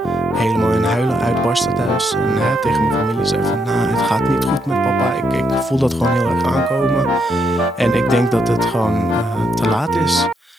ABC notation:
X:1
M:2/4
L:1/16
Q:"Swing" 1/4=116
K:Bb
V:1 name="Flugelhorn"
F2 B2 A3 G | F6 A2 | G2 c2 B2 A2 | G4 G2 B2 |
A2 z2 F4 | =E4 z2 c2 | B2 e2 d2 B2 | A2 d2 c2 G2 |
F2 B G F3 F | B2 A2 B4 |]
V:2 name="Accordion"
z2 [F,B,D]2 z2 [F,B,D]2 | z2 [F,A,C]2 z2 [F,A,C]2 | z2 [G,B,D]2 z2 [G,B,D]2 | z2 [G,B,D]2 z2 [G,B,D]2 |
z2 [G,C=E]2 z2 [G,CE]2 | z2 [G,C=E]2 z2 [G,CE]2 | z2 [B,CF]2 z2 [B,CF]2 | z2 [A,CF]2 z2 [A,CF]2 |
z2 [B,DF]2 z2 [B,DF]2 | z2 [B,DF]2 z2 [B,DF]2 |]
V:3 name="Tuba" clef=bass
F,,,4 F,,4 | F,,,4 _G,,,4 | G,,,4 D,,4 | G,,,4 B,,,4 |
C,,4 G,,4 | C,,4 =E,,4 | F,,4 C,,4 | F,,4 C,,4 |
B,,,4 F,,4 | B,,,4 F,,4 |]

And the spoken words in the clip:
helemaal in huilen uitbarstte thuis. En hè, tegen mijn familie zei van, nou, het gaat niet goed met papa. Ik, ik voel dat gewoon heel erg aankomen. En ik denk dat het gewoon te laat is.